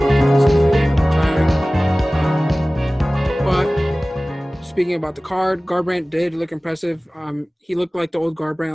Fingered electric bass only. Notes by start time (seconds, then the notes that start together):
0.09 C#2
0.21 C#3
0.47 D#2
0.73 C#2
0.97 D#2
1.37 D#2
1.74 F#2
2.13 D#2
2.25 D#3
2.50 D#2
2.76 B1
3.00 C#2
3.40 C#2
3.77 D#2
4.16 C#2
4.28 C#3
4.53 D#2
5.04 D#2
5.43 D#2
5.80 F#2
6.19 D#2
6.32 D#3
6.56 D#2
6.82 C#2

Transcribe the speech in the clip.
don't think he's going to end up retiring. Um, but speaking about the card, Garbrandt did look impressive. Um, he looked like the old Garbrandt,